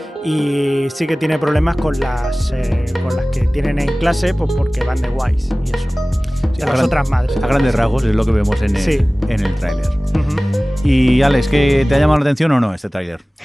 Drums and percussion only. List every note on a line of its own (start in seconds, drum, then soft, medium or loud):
0.39 low bongo soft
1.09 cross-stick medium
1.24 cross-stick medium
1.32 cross-stick medium
1.47 cross-stick medium
1.55 kick loud
1.78 low bongo medium
1.94 shaker medium
2.02 cross-stick loud
2.17 shaker soft
2.40 kick medium
2.40 shaker medium
2.64 shaker soft
2.72 kick loud
2.72 low bongo medium
2.87 shaker medium
2.95 cross-stick loud
3.10 shaker soft
3.34 shaker medium
3.41 kick loud
3.65 low bongo medium
3.80 low bongo soft
3.80 shaker medium
3.88 cross-stick loud
4.04 shaker soft
4.12 low bongo soft
4.27 shaker medium
4.50 shaker soft
4.58 kick loud
4.73 shaker medium
4.81 cross-stick loud
4.97 shaker soft
5.04 cross-stick medium
5.20 shaker medium
5.27 kick loud
5.51 low bongo medium
5.66 shaker medium
5.74 cross-stick loud
5.90 shaker soft
6.12 kick medium
6.12 shaker medium
6.36 shaker soft
6.43 kick loud
6.43 low bongo medium
6.60 shaker medium
6.67 cross-stick loud
6.83 shaker soft
7.05 shaker medium
7.13 kick loud
7.36 low bongo soft
7.52 low bongo soft
7.52 shaker medium
7.59 cross-stick loud
7.75 shaker soft
7.83 low bongo soft
7.98 shaker medium
8.22 shaker soft
8.30 kick loud
8.45 shaker medium
8.52 cross-stick loud
8.68 shaker soft
8.76 cross-stick medium
8.91 shaker medium
9.00 kick loud
9.22 low bongo medium
9.38 shaker medium
9.45 cross-stick loud
9.60 shaker soft
9.84 kick medium
9.84 shaker medium
10.07 shaker soft
10.15 kick loud
10.15 low bongo medium
10.30 shaker medium
10.38 cross-stick loud
10.53 shaker soft
10.77 shaker medium
10.85 kick loud
11.08 low bongo medium
11.23 low bongo soft
11.23 shaker medium
11.31 cross-stick loud
11.47 shaker soft
11.54 low bongo soft
11.70 shaker medium
11.93 shaker soft
12.01 kick loud